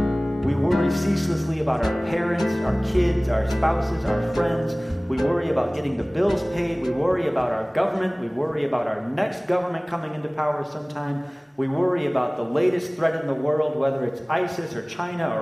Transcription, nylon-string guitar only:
0.00 0.69 A#2 medium
0.00 0.67 G#3 medium
0.00 0.67 C#4 medium
0.00 0.67 F4 medium
0.71 1.80 D#3 medium
0.71 1.46 G3 medium
0.71 1.47 C#4 medium
0.71 1.47 F4 medium
1.83 2.92 F3 medium
1.83 2.35 A3 medium
1.83 2.35 E4 medium
1.83 2.35 G4 medium
2.40 3.46 A3 medium
2.40 3.46 E4 medium
2.40 3.46 G4 medium
2.96 4.04 C3 medium
3.51 4.04 A3 medium
3.51 4.04 E4 medium
3.51 4.04 G4 medium
4.07 5.15 A#3 medium
4.07 4.30 D4 medium
4.07 4.30 G#4 medium
4.07 4.30 C5 medium
4.35 5.13 D4 medium
4.35 5.13 G#4 medium
4.35 5.14 C5 medium
5.18 6.26 F3 medium
5.18 6.24 D4 medium
5.18 6.24 G#4 medium
5.18 6.25 C5 medium
6.29 7.37 A3 medium
6.29 6.64 E4 medium
6.29 6.64 G4 medium
6.29 6.65 C5 medium
6.84 7.59 E4 medium
6.84 7.59 G4 medium
6.84 7.59 C5 medium
7.39 8.48 E3 medium
7.95 8.74 E4 medium
7.95 8.74 G4 medium
7.95 8.74 C5 medium
8.50 9.59 A3 medium
8.79 9.58 E4 medium
8.79 9.58 G4 medium
8.79 9.58 C5 medium
9.61 10.70 E3 medium
9.61 10.36 E4 medium
9.61 10.36 G4 medium
9.61 10.36 C5 medium

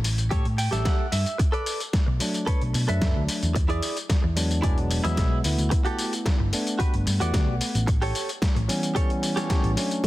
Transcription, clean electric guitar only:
0.31 0.45 G4 medium
0.31 0.45 A4 medium
0.31 0.46 C#5 loud
0.57 0.83 G5 medium
0.57 muted clean electric guitar stroke soft
0.71 1.05 G4 medium
0.71 1.06 A4 medium
0.71 1.06 E5 loud
0.85 1.10 F#5 medium
1.12 1.37 E5 medium
1.38 muted clean electric guitar stroke loud
1.52 1.80 A4 medium
1.52 1.80 B4 medium
1.52 1.81 D5 loud
2.06 muted clean electric guitar stroke soft
2.46 2.61 A4 medium
2.46 2.61 B4 medium
2.46 2.62 C#5 loud
2.74 muted clean electric guitar stroke soft
2.88 3.22 A4 medium
2.88 3.22 B4 medium
2.88 3.22 E5 loud
3.55 muted clean electric guitar stroke loud
3.69 3.96 E4 medium
3.69 3.96 G#4 medium
3.69 3.97 D5 loud
4.22 muted clean electric guitar stroke soft
4.62 4.77 E4 medium
4.62 4.77 G#4 medium
4.62 4.78 D5 medium
4.90 muted clean electric guitar stroke soft
5.04 5.38 E4 medium
5.04 5.38 G#4 medium
5.04 5.39 E5 loud
5.70 muted clean electric guitar stroke loud
5.85 6.12 F#4 medium
5.85 6.13 G4 medium
5.85 6.13 A4 loud
6.39 muted clean electric guitar stroke soft
6.79 6.93 F#4 medium
6.79 6.94 G4 medium
6.79 6.94 B4 loud
7.06 muted clean electric guitar stroke soft
7.20 7.54 F#4 medium
7.20 7.55 G4 medium
7.20 7.55 D5 loud
7.87 muted clean electric guitar stroke loud
8.02 8.29 G4 medium
8.02 8.29 A4 medium
8.02 8.30 C#5 loud
8.55 muted clean electric guitar stroke soft
8.95 9.10 G4 medium
8.95 9.10 A4 medium
8.95 9.10 C#5 loud
9.22 muted clean electric guitar stroke soft
9.36 9.70 G4 medium
9.36 9.71 A4 medium
9.36 9.71 C#5 medium

